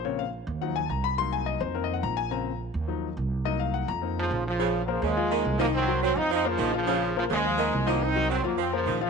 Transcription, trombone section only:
\new Staff \with { instrumentName = "Trombone section" } { \clef bass \time 4/4 \key bes \minor \tempo 4 = 211 << { r1 | r1 | r1 | r2 r8 f4 f8~ |
f8.~ f32 ges32 f8 aes2 bes8 | c'4 c'8 ees'8 ees'8 f4 f8~ | f4 f8 aes2 bes8 | ees'4 c'8 bes8 c'8 f4 f8 | } \\ { r1 | r1 | r1 | r2 r8 des4 des8~ |
des4 des8 f2 ges8 | ges4 ges8 c'8 c'8 des4 des8~ | des4 des8 f2 ges8 | c'4 ges8 ges8 f8 des4 des8 | } >> }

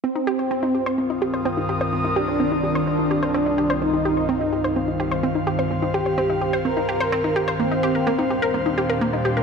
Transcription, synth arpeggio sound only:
\new Staff \with { instrumentName = "Synth arpeggio sound" } { \time 4/4 \key c \minor \tempo 4 = 127 c'16 ees'16 g'16 c''16 c'16 ees'16 g'16 c''16 c'16 ees'16 g'16 c''16 c'16 ees'16 g'16 c''16 | c'16 ees'16 g'16 c''16 c'16 ees'16 g'16 c''16 c'16 ees'16 g'16 c''16 c'16 ees'16 g'16 c''16 | c'16 ees'16 g'16 c''16 c'16 ees'16 g'16 c''16 c'16 ees'16 g'16 c''16 c'16 ees'16 g'16 c''16 | c'16 ees'16 g'16 c''16 c'16 ees'16 g'16 c''16 c'16 ees'16 g'16 c''16 c'16 ees'16 g'16 c''16 |
bes16 ees'16 g'16 bes'16 bes16 ees'16 g'16 bes'16 bes16 ees'16 g'16 bes'16 bes16 ees'16 g'16 bes'16 | }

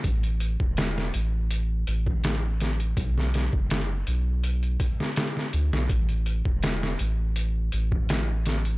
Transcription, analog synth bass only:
\new Staff \with { instrumentName = "Analog synth bass" } { \clef bass \time 4/4 \key b \phrygian \tempo 4 = 82 a,,8. e,,8. a,,4 a,,4. | b,,8. fis,,8. b,,4 r4 d,16 b,,16 | a,,8. e,,8. a,,4 a,,4. | }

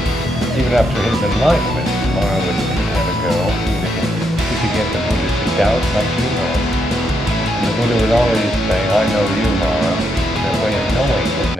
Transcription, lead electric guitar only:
\new Staff \with { instrumentName = "Lead electric guitar" } { \time 4/4 \key e \major \tempo 4 = 166 << { e''4. r4 d'''8 b''8 d'''8 | b''8 a''8 fis''8 fis''2 r8 | b''4 a''8 fis''4 e''8 r4 | e''8 gis''16. dis''32 e''8 dis''8 cis''4. b'8~ |
b'2.~ b'8 r8 | e''8 gis''8 e''8 cis''8 e''4 dis''8 cis''8~ | cis''2.~ cis''8 r8 | e''8 gis''8 e''8 dis''8 cis''4. b'8 | } \\ { r1 | r1 | r1 | e'8 gis'8 e'8 dis'8 cis'4. b8~ |
b2.~ b8 r8 | e'8 gis'8 e'8 cis'8 e'4 dis'8 cis'8~ | cis'2.~ cis'8 r8 | e'8 gis'8 e'8 dis'8 cis'4. b8 | } >> }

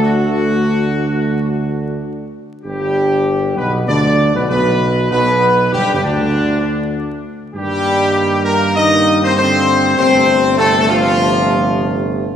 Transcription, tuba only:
\new Staff \with { instrumentName = "Tuba" } { \clef bass \time 4/4 \key g \major \tempo 4 = 98 d,2.~ d,8 r8 | g,,4. b,,8 d,8. b,,16 b,,4 | b,,4 \tuplet 3/2 { g,,8 g,,16 d,8.~ } d,4. r8 | g,1 |
g,,1 | }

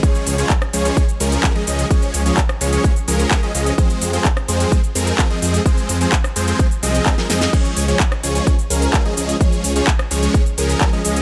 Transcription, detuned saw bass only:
\new Staff \with { instrumentName = "Detuned saw bass" } { \clef bass \time 4/4 \key des \major \tempo 4 = 128 r8 des,8 r8 des,8 r8 des,8 r8 des,8 | r8 des,8 r8 des,8 r8 des,8 r8 des,8 | r8 f,8 r8 f,8 r8 f,8 r8 f,8 | r8 f,8 r8 f,8 r8 c,8 r8 f,8 |
r8 des,8 r8 des,8 r8 des,8 r8 des,8 | r8 des,8 r8 des,8 r8 des,8 r8 des,8 | }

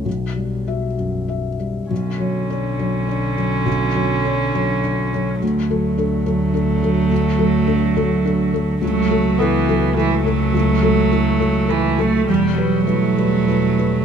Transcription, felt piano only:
\new Staff \with { instrumentName = "Felt piano" } { \time 3/4 \key b \minor \tempo 4 = 103 b,,8 g8 <fis' e''>8 fis,8 <fis' e''>8 g8 | b,,8 <fis cis''>8 <d' cis''>8 <fis cis''>8 <d' cis''>8 <fis cis''>8 | b,,8 <fis cis''>8 <d' cis''>8 <fis cis''>8 <d' cis''>8 <fis cis''>8 | d,8 <fis a'>8 <d' a'>8 <fis a'>8 <d' a'>8 <fis a'>8 |
d,8 <fis a'>8 <d' a'>8 <fis a'>8 <d' a'>8 <fis a'>8 | cis,8 <fis a'>8 <e' a'>8 <fis a'>8 <e' a'>8 <fis a'>8 | cis,8 <fis a'>8 <e' a'>8 <fis a'>8 <e' a'>8 <fis a'>8 | e,8 <g b'>8 <e' b'>8 <g b'>8 <e' b'>8 <g b'>8 | }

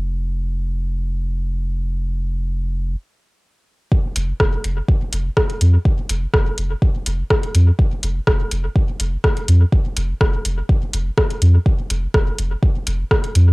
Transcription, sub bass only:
\new Staff \with { instrumentName = "Sub bass" } { \clef bass \time 4/4 \key c \phrygian \tempo 4 = 124 f,,1~ | f,,2 r2 | r8 f,,8 f,,8 f,,8 r8 f,,8 r8 f,8 | r8 f,,8 f,,8 f,,8 r8 f,,8 r8 f,8 |
r8 f,,8 f,,8 f,,8 r8 f,,8 r8 f,8 | r8 f,,8 f,,8 f,,8 r8 f,,8 r8 f,8 | r8 f,,8 f,,8 f,,8 r8 f,,8 r8 f,8 | }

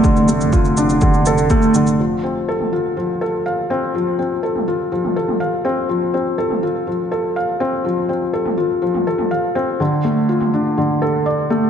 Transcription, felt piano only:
\new Staff \with { instrumentName = "Felt piano" } { \time 4/4 \key d \minor \tempo 4 = 123 d8 a8 f'8 d'8 d8 a'8 a8 d8 | f8 c'8 a'8 f'8 f8 a'8 f''8 c'8 | f8 c'8 a'8 f'8 f8 a'8 f''8 c'8 | f8 c'8 a'8 f'8 f8 a'8 f''8 c'8 |
f8 c'8 a'8 f'8 f8 a'8 f''8 c'8 | d8 a8 f'8 d'8 d8 a'8 d''8 a8 | }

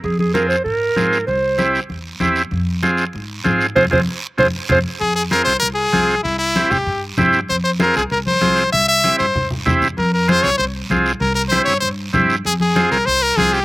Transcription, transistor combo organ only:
\new Staff \with { instrumentName = "Transistor combo organ" } { \time 4/4 \key f \minor \tempo 4 = 193 r4 <c' f' aes'>8 r4. <c' f' aes'>8 r8 | r4 <c' e' g'>8 r4. <c' e' g'>8 r8 | r4 <c' f' aes'>8 r4. <c' f' aes'>8 r8 | <c' f' aes'>8 <c' f' aes'>8 r4 <c' f' aes'>8 r8 <c' f' aes'>8 r8 |
r4 <c' f' aes'>8 r4. <c' f' aes'>8 r8 | r4 <c' e' g'>8 r4. <c' e' g'>8 r8 | r4 <c' f' aes'>8 r4. <c' f' aes'>8 r8 | r4 <c' e' g'>8 r4. <c' e' g'>8 r8 |
r4 <c' f' aes'>8 r4. <c' f' aes'>8 r8 | r4 <c' e' g'>8 r4. <c' e' g'>8 r8 | r4 <c' f' aes'>8 r4. <c' f' aes'>8 r8 | }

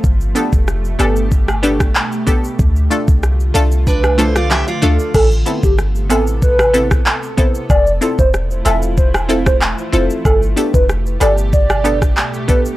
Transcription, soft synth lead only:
\new Staff \with { instrumentName = "Soft synth lead" } { \time 4/4 \key a \minor \tempo 4 = 94 r1 | r1 | a'16 r8 g'16 r8 a'16 r16 b'8. r8. c''16 r16 | d''8 r16 c''16 r8 e''16 r16 c''16 r8 c''16 r8 c''16 r16 |
a'16 r8 b'16 r8 d''16 r16 d''8. r8. b'16 r16 | }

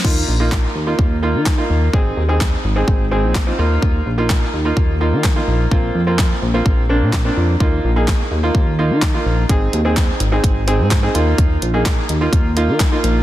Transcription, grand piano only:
\new Staff \with { instrumentName = "Grand piano" } { \time 4/4 \key aes \lydian \tempo 4 = 127 <bes ees' f'>8 r16 <bes ees' f'>8. r16 <bes ees' f'>8 r16 <bes ees' f'>8 r16 <bes ees' f'>8 r16 | <c' ees' aes'>8 r16 <c' ees' aes'>8. r16 <c' ees' aes'>8 r16 <c' ees' aes'>8 r16 <c' ees' f'>16 <bes ees' f'>8~ | <bes ees' f'>8 r16 <bes ees' f'>8. r16 <bes ees' f'>8 r16 <bes ees' f'>8 r16 <bes ees' f'>8 r16 | <bes c' f'>8 r16 <bes c' f'>8. r16 <bes c' f'>8 r16 <bes c' d'>8 r16 <bes c' d'>8 r16 |
<bes ees' f'>8 r16 <bes ees' aes'>8. r16 <bes ees' f'>8 r16 <bes ees' f'>8 r16 <bes ees' f'>8 r16 | <c' ees' aes'>8 r16 <c' ees' aes'>8. r16 <c' ees' aes'>8 r16 <c' ees' aes'>8 r16 <c' ees' aes'>16 <bes ees' f'>8~ | <bes ees' f'>8 r16 <bes ees' aes'>8. r16 <bes ees' f'>8 r16 <bes ees' f'>8 r16 <bes ees' f'>8 r16 | }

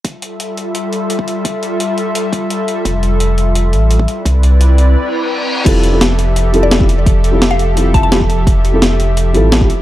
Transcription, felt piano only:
\new Staff \with { instrumentName = "Felt piano" } { \time 4/4 \key f \lydian \tempo 4 = 171 r1 | r1 | r1 | r1 |
<g c' e' f' a'>8. <g c' e' f' a'>16 r4. <g c' e' f' a'>8. <g c' e' f' g'>16 r8 | r8. <g c' e' f' a'>16 r4 <g c' e' f' g'>4 <g c' e' f' g'>16 r8. | r8. <g c' e' f' a'>16 r4. <g c' e' f' a'>8. <g c' e' f' g'>16 r8 | }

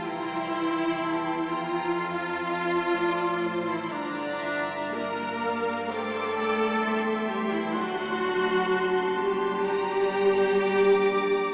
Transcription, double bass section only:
\new Staff \with { instrumentName = "Double bass section" } { \clef bass \time 4/4 \key g \dorian \tempo 4 = 63 c,4 e,4 f,4 a,4 | g,2. e,4 | d,4 fis,,4 g,,4 bes,,4 | }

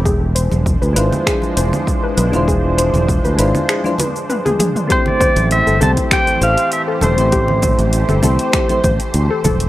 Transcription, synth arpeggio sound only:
\new Staff \with { instrumentName = "Synth arpeggio sound" } { \time 4/4 \key a \minor \tempo 4 = 99 gis'16 r16 c''16 r8 b'16 b'16 r16 gis'16 r16 c''16 r8 b'16 b'16 r16 | gis'16 r16 c''16 r8 b'16 b'16 r16 gis'16 r16 b'16 r16 b'16 gis'16 gis'16 r16 | g'16 r16 c''16 r8 a'16 a'16 r16 g'16 r16 c''16 r8 a'16 a'16 r16 | g'16 r16 c''16 r8 a'16 a'16 r16 g'16 r16 c''16 r8 a'16 a'16 r16 | }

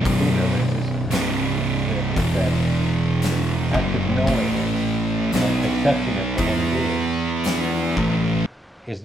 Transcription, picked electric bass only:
\new Staff \with { instrumentName = "Picked electric bass" } { \clef bass \time 4/4 \key e \dorian \tempo 4 = 57 b,,,8 b,,,8 c,,4 e,,4. fis,,8 | a,,4 b,,4 e,4. a,,8 | }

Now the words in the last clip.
in Buddha, there's this, uh, just that act of knowing it, of accepting it for what it is. is